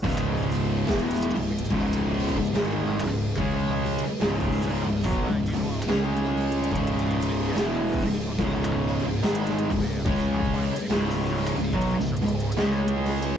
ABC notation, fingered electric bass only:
X:1
M:4/4
L:1/16
Q:"Swing" 1/4=72
K:C#m
V:1 name="Fingered electric bass" clef=bass
C,,,4 E,,,2 C,,,2 C,,,3 C,,, G,,,2 C,,,2 | C,,3 z C,,,3 C,,, B,,, C,,, C,,,2 C,,4 | C,,,4 E,,,2 C,,,2 C,,,3 C,,, G,,,2 C,,,2 | C,,3 z C,,,3 C,,, B,,, C,,, C,,,2 C,,4 |]